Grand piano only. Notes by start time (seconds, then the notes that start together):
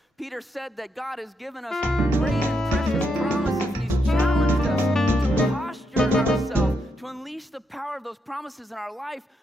1.98 D#3 G3 A#3 D4
2.12 D#3 G3 A#3 D4
2.27 D#3 G3 A#3 D4
2.93 E3 G3 B3 C#4
3.15 F3 G#3 C4 E4
3.30 F3 G#3 C4 E4
3.45 F3 G#3 C4 G4
4.13 F3 G3 B3 D4
4.35 D#3 G3 A#3 D4
4.49 D#3 G3 A#3 D4
4.64 D#3 G3 A#3 D4
5.30 D#3 G3 A#3 D4
5.38 G3 A#3 C4
5.97 G3 A#3 C4
6.11 G3 A#3 C4
6.26 G3 A#3 C4
6.55 D#3 G3 A#3 D4